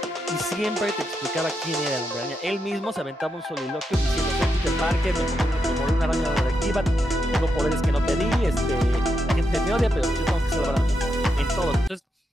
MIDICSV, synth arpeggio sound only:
0, 0, Header, 1, 2, 480
1, 0, Start_track
1, 0, Tempo, 487805
1, 31, Time_signature, 4, 2, 24, 8
1, 11685, End_track
2, 0, Start_track
2, 0, Title_t, "Synth arpeggio sound"
2, 0, Program_c, 0, 84
2, 30, Note_on_c, 0, 65, 100
2, 86, Note_off_c, 0, 65, 0
2, 270, Note_on_c, 0, 65, 104
2, 363, Note_off_c, 0, 65, 0
2, 509, Note_on_c, 0, 65, 109
2, 625, Note_off_c, 0, 65, 0
2, 631, Note_on_c, 0, 72, 81
2, 745, Note_off_c, 0, 72, 0
2, 750, Note_on_c, 0, 65, 100
2, 806, Note_off_c, 0, 65, 0
2, 990, Note_on_c, 0, 65, 101
2, 1083, Note_off_c, 0, 65, 0
2, 1230, Note_on_c, 0, 65, 102
2, 1346, Note_off_c, 0, 65, 0
2, 1352, Note_on_c, 0, 72, 73
2, 1466, Note_off_c, 0, 72, 0
2, 1471, Note_on_c, 0, 65, 106
2, 1527, Note_off_c, 0, 65, 0
2, 1710, Note_on_c, 0, 65, 104
2, 1803, Note_off_c, 0, 65, 0
2, 1950, Note_on_c, 0, 65, 104
2, 2065, Note_off_c, 0, 65, 0
2, 2072, Note_on_c, 0, 72, 74
2, 2186, Note_off_c, 0, 72, 0
2, 2191, Note_on_c, 0, 65, 100
2, 2247, Note_off_c, 0, 65, 0
2, 2431, Note_on_c, 0, 65, 111
2, 2523, Note_off_c, 0, 65, 0
2, 2670, Note_on_c, 0, 65, 96
2, 2786, Note_off_c, 0, 65, 0
2, 2791, Note_on_c, 0, 72, 81
2, 2905, Note_off_c, 0, 72, 0
2, 2910, Note_on_c, 0, 65, 102
2, 2966, Note_off_c, 0, 65, 0
2, 3151, Note_on_c, 0, 79, 101
2, 3207, Note_off_c, 0, 79, 0
2, 3391, Note_on_c, 0, 79, 81
2, 3447, Note_off_c, 0, 79, 0
2, 3513, Note_on_c, 0, 72, 104
2, 3604, Note_off_c, 0, 72, 0
2, 3631, Note_on_c, 0, 79, 80
2, 3723, Note_off_c, 0, 79, 0
2, 3871, Note_on_c, 0, 64, 101
2, 3871, Note_on_c, 0, 76, 73
2, 3980, Note_off_c, 0, 76, 0
2, 3986, Note_off_c, 0, 64, 0
2, 3991, Note_on_c, 0, 76, 77
2, 3992, Note_on_c, 0, 88, 54
2, 4100, Note_off_c, 0, 76, 0
2, 4105, Note_off_c, 0, 88, 0
2, 4111, Note_on_c, 0, 76, 73
2, 4112, Note_on_c, 0, 64, 101
2, 4167, Note_off_c, 0, 64, 0
2, 4167, Note_off_c, 0, 76, 0
2, 4351, Note_on_c, 0, 64, 109
2, 4351, Note_on_c, 0, 76, 78
2, 4443, Note_off_c, 0, 64, 0
2, 4443, Note_off_c, 0, 76, 0
2, 4591, Note_on_c, 0, 64, 97
2, 4591, Note_on_c, 0, 76, 68
2, 4700, Note_off_c, 0, 76, 0
2, 4706, Note_off_c, 0, 64, 0
2, 4712, Note_on_c, 0, 76, 75
2, 4712, Note_on_c, 0, 88, 54
2, 4819, Note_off_c, 0, 76, 0
2, 4825, Note_off_c, 0, 88, 0
2, 4831, Note_on_c, 0, 64, 106
2, 4831, Note_on_c, 0, 76, 70
2, 4886, Note_off_c, 0, 64, 0
2, 4886, Note_off_c, 0, 76, 0
2, 5070, Note_on_c, 0, 64, 101
2, 5070, Note_on_c, 0, 76, 72
2, 5163, Note_off_c, 0, 64, 0
2, 5163, Note_off_c, 0, 76, 0
2, 5310, Note_on_c, 0, 64, 105
2, 5310, Note_on_c, 0, 76, 75
2, 5420, Note_off_c, 0, 76, 0
2, 5426, Note_off_c, 0, 64, 0
2, 5431, Note_on_c, 0, 88, 52
2, 5432, Note_on_c, 0, 76, 74
2, 5539, Note_off_c, 0, 76, 0
2, 5545, Note_off_c, 0, 88, 0
2, 5550, Note_on_c, 0, 64, 99
2, 5551, Note_on_c, 0, 76, 68
2, 5606, Note_off_c, 0, 64, 0
2, 5606, Note_off_c, 0, 76, 0
2, 5791, Note_on_c, 0, 64, 108
2, 5791, Note_on_c, 0, 76, 71
2, 5883, Note_off_c, 0, 64, 0
2, 5884, Note_off_c, 0, 76, 0
2, 6030, Note_on_c, 0, 64, 101
2, 6030, Note_on_c, 0, 76, 70
2, 6139, Note_off_c, 0, 76, 0
2, 6145, Note_off_c, 0, 64, 0
2, 6151, Note_on_c, 0, 76, 74
2, 6151, Note_on_c, 0, 88, 54
2, 6260, Note_off_c, 0, 76, 0
2, 6265, Note_off_c, 0, 88, 0
2, 6271, Note_on_c, 0, 64, 108
2, 6271, Note_on_c, 0, 76, 74
2, 6327, Note_off_c, 0, 64, 0
2, 6327, Note_off_c, 0, 76, 0
2, 6511, Note_on_c, 0, 64, 97
2, 6511, Note_on_c, 0, 76, 68
2, 6603, Note_off_c, 0, 76, 0
2, 6604, Note_off_c, 0, 64, 0
2, 6751, Note_on_c, 0, 76, 72
2, 6752, Note_on_c, 0, 64, 105
2, 6860, Note_off_c, 0, 76, 0
2, 6866, Note_off_c, 0, 64, 0
2, 6872, Note_on_c, 0, 76, 77
2, 6872, Note_on_c, 0, 88, 56
2, 6979, Note_off_c, 0, 76, 0
2, 6986, Note_off_c, 0, 88, 0
2, 6990, Note_on_c, 0, 64, 102
2, 6991, Note_on_c, 0, 76, 72
2, 7046, Note_off_c, 0, 64, 0
2, 7047, Note_off_c, 0, 76, 0
2, 7231, Note_on_c, 0, 64, 102
2, 7231, Note_on_c, 0, 76, 71
2, 7324, Note_off_c, 0, 64, 0
2, 7324, Note_off_c, 0, 76, 0
2, 7472, Note_on_c, 0, 64, 102
2, 7472, Note_on_c, 0, 76, 69
2, 7580, Note_off_c, 0, 76, 0
2, 7586, Note_off_c, 0, 64, 0
2, 7592, Note_on_c, 0, 76, 77
2, 7592, Note_on_c, 0, 88, 51
2, 7699, Note_off_c, 0, 76, 0
2, 7706, Note_off_c, 0, 88, 0
2, 7711, Note_on_c, 0, 64, 107
2, 7711, Note_on_c, 0, 76, 74
2, 7766, Note_off_c, 0, 64, 0
2, 7767, Note_off_c, 0, 76, 0
2, 7951, Note_on_c, 0, 64, 107
2, 7951, Note_on_c, 0, 76, 74
2, 8043, Note_off_c, 0, 64, 0
2, 8043, Note_off_c, 0, 76, 0
2, 8191, Note_on_c, 0, 64, 103
2, 8191, Note_on_c, 0, 76, 75
2, 8300, Note_off_c, 0, 76, 0
2, 8306, Note_off_c, 0, 64, 0
2, 8311, Note_on_c, 0, 76, 83
2, 8312, Note_on_c, 0, 88, 54
2, 8419, Note_off_c, 0, 76, 0
2, 8425, Note_off_c, 0, 88, 0
2, 8431, Note_on_c, 0, 64, 94
2, 8431, Note_on_c, 0, 76, 68
2, 8487, Note_off_c, 0, 64, 0
2, 8487, Note_off_c, 0, 76, 0
2, 8670, Note_on_c, 0, 64, 104
2, 8670, Note_on_c, 0, 76, 70
2, 8763, Note_off_c, 0, 64, 0
2, 8763, Note_off_c, 0, 76, 0
2, 8910, Note_on_c, 0, 64, 99
2, 8911, Note_on_c, 0, 76, 70
2, 9019, Note_off_c, 0, 76, 0
2, 9026, Note_off_c, 0, 64, 0
2, 9031, Note_on_c, 0, 76, 76
2, 9031, Note_on_c, 0, 88, 52
2, 9138, Note_off_c, 0, 76, 0
2, 9145, Note_off_c, 0, 88, 0
2, 9150, Note_on_c, 0, 64, 107
2, 9150, Note_on_c, 0, 76, 77
2, 9206, Note_off_c, 0, 64, 0
2, 9206, Note_off_c, 0, 76, 0
2, 9390, Note_on_c, 0, 64, 102
2, 9390, Note_on_c, 0, 76, 70
2, 9483, Note_off_c, 0, 64, 0
2, 9483, Note_off_c, 0, 76, 0
2, 9630, Note_on_c, 0, 64, 102
2, 9630, Note_on_c, 0, 76, 73
2, 9739, Note_off_c, 0, 76, 0
2, 9746, Note_off_c, 0, 64, 0
2, 9751, Note_on_c, 0, 76, 78
2, 9751, Note_on_c, 0, 88, 51
2, 9859, Note_off_c, 0, 76, 0
2, 9865, Note_off_c, 0, 88, 0
2, 9871, Note_on_c, 0, 64, 102
2, 9871, Note_on_c, 0, 76, 72
2, 9927, Note_off_c, 0, 64, 0
2, 9927, Note_off_c, 0, 76, 0
2, 10111, Note_on_c, 0, 64, 108
2, 10111, Note_on_c, 0, 76, 76
2, 10203, Note_off_c, 0, 76, 0
2, 10204, Note_off_c, 0, 64, 0
2, 10351, Note_on_c, 0, 64, 100
2, 10351, Note_on_c, 0, 76, 72
2, 10461, Note_off_c, 0, 76, 0
2, 10466, Note_off_c, 0, 64, 0
2, 10473, Note_on_c, 0, 76, 77
2, 10473, Note_on_c, 0, 88, 51
2, 10580, Note_off_c, 0, 76, 0
2, 10586, Note_off_c, 0, 88, 0
2, 10592, Note_on_c, 0, 64, 99
2, 10592, Note_on_c, 0, 76, 68
2, 10647, Note_off_c, 0, 64, 0
2, 10647, Note_off_c, 0, 76, 0
2, 10832, Note_on_c, 0, 79, 75
2, 10832, Note_on_c, 0, 91, 51
2, 10924, Note_off_c, 0, 79, 0
2, 10924, Note_off_c, 0, 91, 0
2, 11071, Note_on_c, 0, 64, 87
2, 11071, Note_on_c, 0, 76, 59
2, 11127, Note_off_c, 0, 64, 0
2, 11127, Note_off_c, 0, 76, 0
2, 11192, Note_on_c, 0, 88, 96
2, 11283, Note_off_c, 0, 88, 0
2, 11312, Note_on_c, 0, 76, 104
2, 11312, Note_on_c, 0, 88, 74
2, 11426, Note_off_c, 0, 76, 0
2, 11426, Note_off_c, 0, 88, 0
2, 11551, Note_on_c, 0, 65, 101
2, 11551, Note_on_c, 0, 77, 69
2, 11666, Note_off_c, 0, 65, 0
2, 11666, Note_off_c, 0, 77, 0
2, 11685, End_track
0, 0, End_of_file